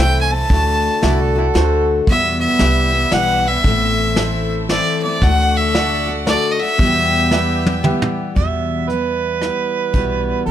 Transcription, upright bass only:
Already playing: C2
0.50 D2
1.03 C2
1.55 D2
2.07 E2
2.60 C2
3.12 B1
3.64 A1
5.22 D2
6.79 E2
8.37 E2
9.94 B1
10.47 C2

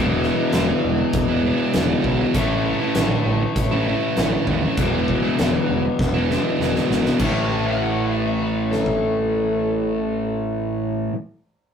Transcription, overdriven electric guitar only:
Already playing: E2 B2 E3
2.35 A2 E3 A3
4.78 E2 B2 E3
7.19 A2 E3
7.23 A3

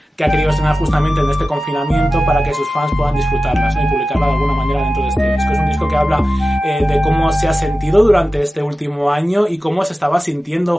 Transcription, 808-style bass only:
0.27 G1
0.88 G1
1.90 F1
2.92 F1
3.53 G#1
4.15 G#1
4.96 C2
5.17 C2
5.68 D2
5.93 C2
6.19 C2
6.80 G1

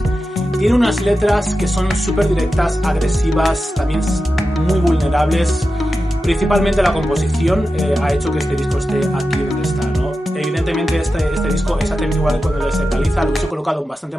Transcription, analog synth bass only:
Already playing: E1
0.36 C#2
0.85 A#1
1.29 G#1
2.53 G#1
3.77 G#1
4.25 C#2
5.62 G#1
6.24 D#1
7.17 D#2
8.41 C#2
10.88 C#2
11.06 G#1
11.19 E1
12.43 E1

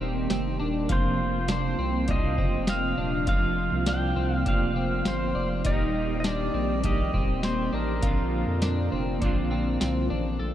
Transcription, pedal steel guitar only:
0.92 C5
1.52 C5
2.11 D#5
2.70 F5
3.29 F5
3.89 G5
4.36 F5
4.48 F5
5.07 C5
5.66 D#5
6.20 D#5
6.27 D5
6.85 D#5
7.45 C5
7.74 A#4

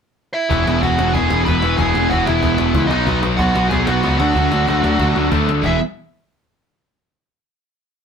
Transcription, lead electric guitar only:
0.34 E4 E5
0.83 F#4 F#5
1.13 G#4 G#5
1.45 B4 B5
1.77 G#4 G#5
2.10 F#4 F#5
2.25 E4 E5
2.87 D#4 D#5
3.37 F#4 F#5
3.69 G#4 G#5
3.85 F#4 F#5
4.17 F#4 F#5
5.66 E5

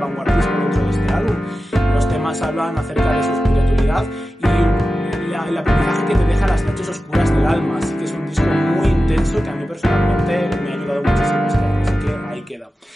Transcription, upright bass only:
0.29 F1
0.76 G1
1.76 G1
2.98 G1
3.45 F1
4.45 G1
5.68 F1
6.15 G1
7.15 G1
8.38 G1
8.85 E1
9.85 G1
11.07 F1
11.54 G1

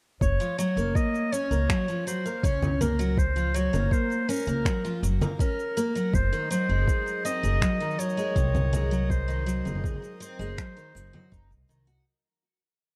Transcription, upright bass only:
0.21 F#1
0.76 F#1
1.51 C#2
2.43 C#2
3.73 F#1
4.47 C#2
5.03 F#1
6.13 F#1
6.69 F#1
7.43 F#1
8.36 C2
9.65 F#1
10.39 F#1
10.95 F#1
11.32 F#1
11.51 C2
11.69 C2

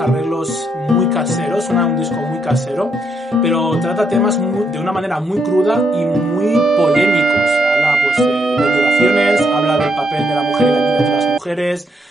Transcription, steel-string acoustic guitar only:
Already playing: G4
0.07 C3
0.48 C4
0.89 A#3
1.29 E3 C4
1.70 A#3
2.11 C4
2.50 C3
2.93 C4
3.32 A#3
3.72 E3 C4
4.13 A#3
4.54 C4
4.95 G2
5.36 D4
5.75 B3
6.14 D3 D4
6.55 B3
6.96 D4
7.36 G2
8.18 B3
8.57 D3 D4
8.99 B3
9.39 D4
9.78 G2
10.19 D4
10.59 B3
10.99 D3 D4

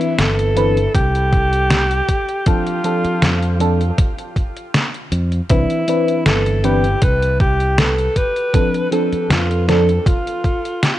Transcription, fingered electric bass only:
0.19 G1
0.95 C2
3.04 muted fingered electric bass stroke
3.22 F2
5.12 F2
5.50 C2
6.26 G1
7.02 C2
9.12 muted fingered electric bass stroke
9.30 F2

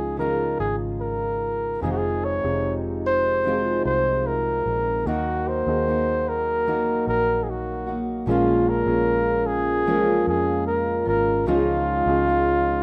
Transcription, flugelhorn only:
Already playing: G#4
0.19 A#4
0.60 G#4
1.01 A#4
1.82 G#4
1.92 F#4
1.97 G#4
2.24 C#5
3.06 C5
3.85 C5
4.27 A#4
5.07 F#4
5.48 C5
6.29 A#4
7.08 A#4
7.44 G#4
7.50 F#4
8.29 F4
8.69 A#4
9.46 G#4
10.28 G#4
10.67 A#4
11.09 A#4
11.48 F4

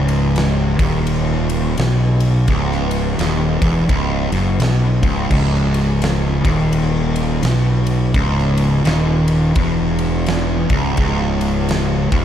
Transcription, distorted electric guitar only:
Already playing: C#2
0.79 D#2
1.78 B2
2.49 C#2
3.18 D#2
3.61 E2
3.90 C#2
4.32 F#2
4.60 B2
5.03 C#2
5.30 C#2
6.44 D#2
7.44 B2
8.14 C#2
8.85 D#2
9.57 E2
10.71 C#2
10.98 C#2
12.12 D#2

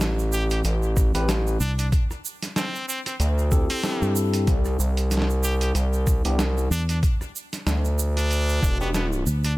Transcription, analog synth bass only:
Already playing: A1
0.65 A1
1.15 A1
3.20 D2
4.48 C2
4.79 C2
5.75 C2
6.25 C2
7.67 D2
8.63 E1

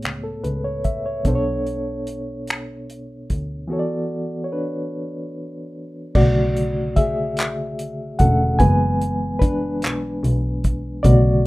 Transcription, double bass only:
0.03 C#2
0.44 C#2
1.25 B1
3.30 D2
6.15 B1
8.20 E1
8.60 F#1
9.83 B1
10.23 B1
11.05 B1

